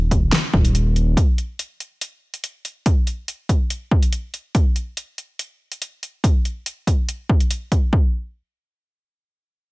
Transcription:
0, 0, Header, 1, 3, 480
1, 0, Start_track
1, 0, Tempo, 422535
1, 1327, Time_signature, 4, 2, 24, 8
1, 11035, End_track
2, 0, Start_track
2, 0, Title_t, "Detuned saw bass"
2, 0, Program_c, 0, 39
2, 0, Note_on_c, 0, 27, 99
2, 349, Note_off_c, 0, 27, 0
2, 608, Note_on_c, 0, 27, 95
2, 1309, Note_off_c, 0, 27, 0
2, 11035, End_track
3, 0, Start_track
3, 0, Title_t, "Drums"
3, 129, Note_on_c, 9, 36, 62
3, 129, Note_on_c, 9, 42, 53
3, 242, Note_off_c, 9, 36, 0
3, 243, Note_off_c, 9, 42, 0
3, 368, Note_on_c, 9, 38, 120
3, 368, Note_on_c, 9, 42, 76
3, 481, Note_off_c, 9, 38, 0
3, 481, Note_off_c, 9, 42, 0
3, 608, Note_on_c, 9, 36, 105
3, 722, Note_off_c, 9, 36, 0
3, 735, Note_on_c, 9, 42, 49
3, 848, Note_off_c, 9, 42, 0
3, 850, Note_on_c, 9, 42, 75
3, 964, Note_off_c, 9, 42, 0
3, 1091, Note_on_c, 9, 42, 51
3, 1205, Note_off_c, 9, 42, 0
3, 1329, Note_on_c, 9, 36, 113
3, 1332, Note_on_c, 9, 42, 74
3, 1442, Note_off_c, 9, 36, 0
3, 1445, Note_off_c, 9, 42, 0
3, 1570, Note_on_c, 9, 42, 50
3, 1684, Note_off_c, 9, 42, 0
3, 1809, Note_on_c, 9, 42, 74
3, 1922, Note_off_c, 9, 42, 0
3, 2049, Note_on_c, 9, 42, 51
3, 2163, Note_off_c, 9, 42, 0
3, 2288, Note_on_c, 9, 42, 74
3, 2401, Note_off_c, 9, 42, 0
3, 2654, Note_on_c, 9, 42, 49
3, 2768, Note_off_c, 9, 42, 0
3, 2768, Note_on_c, 9, 42, 74
3, 2882, Note_off_c, 9, 42, 0
3, 3009, Note_on_c, 9, 42, 49
3, 3123, Note_off_c, 9, 42, 0
3, 3248, Note_on_c, 9, 36, 112
3, 3248, Note_on_c, 9, 42, 73
3, 3361, Note_off_c, 9, 36, 0
3, 3361, Note_off_c, 9, 42, 0
3, 3487, Note_on_c, 9, 42, 48
3, 3601, Note_off_c, 9, 42, 0
3, 3728, Note_on_c, 9, 42, 71
3, 3841, Note_off_c, 9, 42, 0
3, 3967, Note_on_c, 9, 36, 57
3, 3968, Note_on_c, 9, 42, 51
3, 4081, Note_off_c, 9, 36, 0
3, 4082, Note_off_c, 9, 42, 0
3, 4207, Note_on_c, 9, 42, 75
3, 4321, Note_off_c, 9, 42, 0
3, 4447, Note_on_c, 9, 36, 96
3, 4560, Note_off_c, 9, 36, 0
3, 4572, Note_on_c, 9, 42, 48
3, 4686, Note_off_c, 9, 42, 0
3, 4686, Note_on_c, 9, 42, 74
3, 4800, Note_off_c, 9, 42, 0
3, 4926, Note_on_c, 9, 42, 48
3, 5040, Note_off_c, 9, 42, 0
3, 5166, Note_on_c, 9, 36, 112
3, 5166, Note_on_c, 9, 42, 75
3, 5279, Note_off_c, 9, 42, 0
3, 5280, Note_off_c, 9, 36, 0
3, 5405, Note_on_c, 9, 42, 50
3, 5519, Note_off_c, 9, 42, 0
3, 5646, Note_on_c, 9, 42, 75
3, 5760, Note_off_c, 9, 42, 0
3, 5886, Note_on_c, 9, 42, 51
3, 5999, Note_off_c, 9, 42, 0
3, 6126, Note_on_c, 9, 42, 75
3, 6240, Note_off_c, 9, 42, 0
3, 6493, Note_on_c, 9, 42, 50
3, 6606, Note_off_c, 9, 42, 0
3, 6607, Note_on_c, 9, 42, 72
3, 6721, Note_off_c, 9, 42, 0
3, 6848, Note_on_c, 9, 42, 51
3, 6962, Note_off_c, 9, 42, 0
3, 7086, Note_on_c, 9, 36, 113
3, 7089, Note_on_c, 9, 42, 78
3, 7200, Note_off_c, 9, 36, 0
3, 7202, Note_off_c, 9, 42, 0
3, 7330, Note_on_c, 9, 42, 51
3, 7444, Note_off_c, 9, 42, 0
3, 7567, Note_on_c, 9, 42, 77
3, 7680, Note_off_c, 9, 42, 0
3, 7807, Note_on_c, 9, 36, 58
3, 7809, Note_on_c, 9, 42, 52
3, 7921, Note_off_c, 9, 36, 0
3, 7922, Note_off_c, 9, 42, 0
3, 8049, Note_on_c, 9, 42, 78
3, 8163, Note_off_c, 9, 42, 0
3, 8287, Note_on_c, 9, 36, 96
3, 8400, Note_off_c, 9, 36, 0
3, 8412, Note_on_c, 9, 42, 49
3, 8525, Note_off_c, 9, 42, 0
3, 8526, Note_on_c, 9, 42, 76
3, 8639, Note_off_c, 9, 42, 0
3, 8766, Note_on_c, 9, 36, 58
3, 8767, Note_on_c, 9, 42, 51
3, 8880, Note_off_c, 9, 36, 0
3, 8880, Note_off_c, 9, 42, 0
3, 9006, Note_on_c, 9, 36, 109
3, 9119, Note_off_c, 9, 36, 0
3, 11035, End_track
0, 0, End_of_file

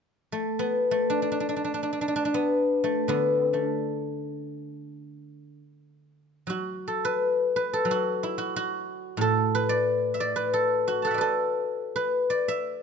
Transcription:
0, 0, Header, 1, 2, 480
1, 0, Start_track
1, 0, Tempo, 500000
1, 12312, End_track
2, 0, Start_track
2, 0, Title_t, "Guzheng"
2, 0, Program_c, 0, 107
2, 310, Note_on_c, 0, 57, 44
2, 568, Note_on_c, 0, 59, 52
2, 872, Note_off_c, 0, 57, 0
2, 876, Note_on_c, 0, 57, 51
2, 1053, Note_on_c, 0, 62, 57
2, 1168, Note_off_c, 0, 62, 0
2, 1172, Note_on_c, 0, 62, 40
2, 1260, Note_off_c, 0, 62, 0
2, 1264, Note_on_c, 0, 62, 45
2, 1343, Note_off_c, 0, 62, 0
2, 1347, Note_on_c, 0, 62, 39
2, 1425, Note_off_c, 0, 62, 0
2, 1429, Note_on_c, 0, 62, 43
2, 1498, Note_off_c, 0, 62, 0
2, 1501, Note_on_c, 0, 62, 37
2, 1575, Note_off_c, 0, 62, 0
2, 1579, Note_on_c, 0, 62, 43
2, 1666, Note_off_c, 0, 62, 0
2, 1670, Note_on_c, 0, 62, 38
2, 1751, Note_off_c, 0, 62, 0
2, 1755, Note_on_c, 0, 62, 44
2, 1846, Note_off_c, 0, 62, 0
2, 1849, Note_on_c, 0, 62, 39
2, 1927, Note_off_c, 0, 62, 0
2, 1931, Note_on_c, 0, 62, 46
2, 1993, Note_off_c, 0, 62, 0
2, 1997, Note_on_c, 0, 62, 41
2, 2068, Note_off_c, 0, 62, 0
2, 2071, Note_on_c, 0, 62, 55
2, 2156, Note_off_c, 0, 62, 0
2, 2160, Note_on_c, 0, 62, 45
2, 2244, Note_off_c, 0, 59, 0
2, 2248, Note_on_c, 0, 59, 59
2, 2720, Note_off_c, 0, 57, 0
2, 2724, Note_on_c, 0, 57, 50
2, 2956, Note_on_c, 0, 50, 42
2, 2962, Note_off_c, 0, 62, 0
2, 2966, Note_off_c, 0, 59, 0
2, 2966, Note_on_c, 0, 59, 57
2, 3254, Note_off_c, 0, 59, 0
2, 3254, Note_on_c, 0, 60, 57
2, 3388, Note_off_c, 0, 57, 0
2, 3388, Note_off_c, 0, 60, 0
2, 3388, Note_on_c, 0, 61, 57
2, 3391, Note_on_c, 0, 57, 34
2, 3532, Note_off_c, 0, 61, 0
2, 3532, Note_on_c, 0, 62, 57
2, 4967, Note_off_c, 0, 57, 0
2, 5370, Note_off_c, 0, 50, 0
2, 5653, Note_off_c, 0, 62, 0
2, 6209, Note_on_c, 0, 54, 37
2, 6237, Note_on_c, 0, 66, 51
2, 6601, Note_on_c, 0, 69, 48
2, 6765, Note_on_c, 0, 71, 58
2, 7255, Note_off_c, 0, 71, 0
2, 7258, Note_on_c, 0, 71, 53
2, 7421, Note_off_c, 0, 69, 0
2, 7425, Note_on_c, 0, 69, 55
2, 7523, Note_off_c, 0, 54, 0
2, 7535, Note_on_c, 0, 54, 44
2, 7590, Note_off_c, 0, 66, 0
2, 7594, Note_on_c, 0, 66, 59
2, 7903, Note_on_c, 0, 64, 56
2, 8041, Note_off_c, 0, 66, 0
2, 8044, Note_on_c, 0, 66, 62
2, 8217, Note_off_c, 0, 66, 0
2, 8221, Note_on_c, 0, 66, 67
2, 8805, Note_on_c, 0, 45, 49
2, 8839, Note_off_c, 0, 69, 0
2, 8843, Note_on_c, 0, 69, 69
2, 9161, Note_off_c, 0, 71, 0
2, 9165, Note_on_c, 0, 71, 67
2, 9305, Note_on_c, 0, 74, 73
2, 9445, Note_off_c, 0, 54, 0
2, 9735, Note_on_c, 0, 76, 47
2, 9791, Note_off_c, 0, 74, 0
2, 9795, Note_on_c, 0, 74, 64
2, 9940, Note_off_c, 0, 71, 0
2, 9944, Note_on_c, 0, 71, 59
2, 10110, Note_off_c, 0, 69, 0
2, 10114, Note_on_c, 0, 69, 63
2, 10406, Note_off_c, 0, 64, 0
2, 10437, Note_off_c, 0, 66, 0
2, 10441, Note_on_c, 0, 66, 57
2, 10580, Note_on_c, 0, 81, 26
2, 10600, Note_off_c, 0, 69, 0
2, 10603, Note_on_c, 0, 69, 55
2, 10623, Note_on_c, 0, 78, 31
2, 10658, Note_off_c, 0, 76, 0
2, 10662, Note_on_c, 0, 76, 33
2, 10693, Note_off_c, 0, 74, 0
2, 10696, Note_on_c, 0, 74, 37
2, 10727, Note_off_c, 0, 71, 0
2, 10731, Note_on_c, 0, 71, 42
2, 10753, Note_off_c, 0, 45, 0
2, 10757, Note_off_c, 0, 69, 0
2, 10761, Note_on_c, 0, 69, 58
2, 11474, Note_off_c, 0, 71, 0
2, 11478, Note_on_c, 0, 71, 61
2, 11803, Note_off_c, 0, 74, 0
2, 11807, Note_on_c, 0, 74, 60
2, 11970, Note_off_c, 0, 81, 0
2, 11980, Note_off_c, 0, 76, 0
2, 11984, Note_on_c, 0, 76, 65
2, 12163, Note_off_c, 0, 78, 0
2, 12312, Note_off_c, 0, 66, 0
2, 12312, Note_off_c, 0, 69, 0
2, 12312, Note_off_c, 0, 71, 0
2, 12312, Note_off_c, 0, 74, 0
2, 12312, Note_off_c, 0, 76, 0
2, 12312, End_track
0, 0, End_of_file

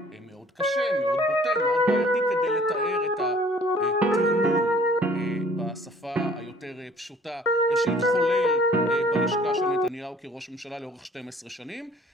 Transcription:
0, 0, Header, 1, 3, 480
1, 0, Start_track
1, 0, Key_signature, -6, "minor"
1, 0, Tempo, 427960
1, 1304, Time_signature, 4, 2, 24, 8
1, 11080, End_track
2, 0, Start_track
2, 0, Title_t, "Tonewheel organ"
2, 0, Program_c, 0, 16
2, 678, Note_on_c, 0, 73, 84
2, 1328, Note_on_c, 0, 75, 102
2, 1333, Note_off_c, 0, 73, 0
2, 1712, Note_off_c, 0, 75, 0
2, 1746, Note_on_c, 0, 70, 66
2, 1792, Note_off_c, 0, 70, 0
2, 1795, Note_on_c, 0, 71, 86
2, 2282, Note_off_c, 0, 71, 0
2, 2296, Note_on_c, 0, 71, 82
2, 2770, Note_on_c, 0, 69, 81
2, 2775, Note_off_c, 0, 71, 0
2, 3050, Note_off_c, 0, 69, 0
2, 3079, Note_on_c, 0, 68, 81
2, 3517, Note_off_c, 0, 68, 0
2, 3586, Note_on_c, 0, 66, 74
2, 4011, Note_off_c, 0, 66, 0
2, 4050, Note_on_c, 0, 66, 65
2, 4206, Note_off_c, 0, 66, 0
2, 4224, Note_on_c, 0, 68, 83
2, 4618, Note_on_c, 0, 69, 53
2, 4643, Note_off_c, 0, 68, 0
2, 4670, Note_off_c, 0, 69, 0
2, 4682, Note_on_c, 0, 70, 82
2, 5590, Note_off_c, 0, 70, 0
2, 8367, Note_on_c, 0, 70, 102
2, 8800, Note_off_c, 0, 70, 0
2, 9000, Note_on_c, 0, 71, 98
2, 9471, Note_on_c, 0, 70, 85
2, 9486, Note_off_c, 0, 71, 0
2, 9935, Note_off_c, 0, 70, 0
2, 9949, Note_on_c, 0, 70, 85
2, 10392, Note_off_c, 0, 70, 0
2, 10448, Note_on_c, 0, 68, 92
2, 10727, Note_off_c, 0, 68, 0
2, 10741, Note_on_c, 0, 66, 86
2, 11080, Note_off_c, 0, 66, 0
2, 11080, End_track
3, 0, Start_track
3, 0, Title_t, "Hollow-body jazz guitar"
3, 0, Program_c, 1, 26
3, 2103, Note_on_c, 1, 56, 68
3, 2110, Note_on_c, 1, 66, 69
3, 2114, Note_on_c, 1, 59, 72
3, 2117, Note_on_c, 1, 70, 73
3, 2250, Note_off_c, 1, 56, 0
3, 2254, Note_off_c, 1, 66, 0
3, 2256, Note_off_c, 1, 59, 0
3, 2258, Note_off_c, 1, 70, 0
3, 4504, Note_on_c, 1, 56, 78
3, 4508, Note_on_c, 1, 70, 82
3, 4510, Note_on_c, 1, 59, 75
3, 4511, Note_on_c, 1, 66, 80
3, 4951, Note_off_c, 1, 56, 0
3, 4953, Note_off_c, 1, 70, 0
3, 4954, Note_off_c, 1, 59, 0
3, 4955, Note_off_c, 1, 66, 0
3, 4976, Note_on_c, 1, 51, 65
3, 4982, Note_on_c, 1, 54, 74
3, 4987, Note_on_c, 1, 65, 74
3, 4993, Note_on_c, 1, 61, 73
3, 5128, Note_off_c, 1, 51, 0
3, 5131, Note_off_c, 1, 54, 0
3, 5134, Note_off_c, 1, 65, 0
3, 5137, Note_off_c, 1, 61, 0
3, 5629, Note_on_c, 1, 51, 55
3, 5630, Note_on_c, 1, 54, 60
3, 5631, Note_on_c, 1, 61, 57
3, 5643, Note_on_c, 1, 65, 66
3, 6359, Note_off_c, 1, 51, 0
3, 6360, Note_off_c, 1, 54, 0
3, 6360, Note_off_c, 1, 61, 0
3, 6366, Note_off_c, 1, 65, 0
3, 6907, Note_on_c, 1, 51, 63
3, 6910, Note_on_c, 1, 54, 65
3, 6912, Note_on_c, 1, 61, 68
3, 6919, Note_on_c, 1, 65, 81
3, 7054, Note_off_c, 1, 51, 0
3, 7055, Note_off_c, 1, 54, 0
3, 7056, Note_off_c, 1, 61, 0
3, 7060, Note_off_c, 1, 65, 0
3, 8825, Note_on_c, 1, 47, 64
3, 8832, Note_on_c, 1, 54, 63
3, 8834, Note_on_c, 1, 58, 75
3, 8844, Note_on_c, 1, 63, 61
3, 8972, Note_off_c, 1, 47, 0
3, 8975, Note_off_c, 1, 54, 0
3, 8976, Note_off_c, 1, 58, 0
3, 8982, Note_off_c, 1, 63, 0
3, 9792, Note_on_c, 1, 47, 55
3, 9792, Note_on_c, 1, 54, 64
3, 9799, Note_on_c, 1, 58, 63
3, 9805, Note_on_c, 1, 63, 69
3, 9934, Note_off_c, 1, 47, 0
3, 9934, Note_off_c, 1, 54, 0
3, 9938, Note_off_c, 1, 58, 0
3, 9941, Note_off_c, 1, 63, 0
3, 10260, Note_on_c, 1, 47, 49
3, 10267, Note_on_c, 1, 54, 60
3, 10269, Note_on_c, 1, 63, 61
3, 10273, Note_on_c, 1, 58, 59
3, 10408, Note_off_c, 1, 47, 0
3, 10411, Note_off_c, 1, 54, 0
3, 10412, Note_off_c, 1, 63, 0
3, 10414, Note_off_c, 1, 58, 0
3, 11080, End_track
0, 0, End_of_file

